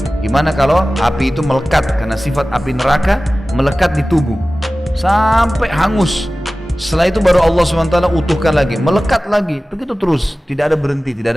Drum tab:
HH |x---x---x-------x---x---x---xxxx|x---x---x---o---x---x---x---x---|x---x---x-------x---x---x---xxxx|x---x---x-------x---x---x---xxxx|
CP |----------------x---------------|----------------x---------------|----------------x---------------|----------------x---------------|
BD |o-------------------o-------o---|o-------------------o---o-------|o-------------------o-------o---|o-------------------o---o-------|

HH |x---x---x-------x---x---x---xxx-|
CP |----------------x---------------|
BD |o-------------------o-------o---|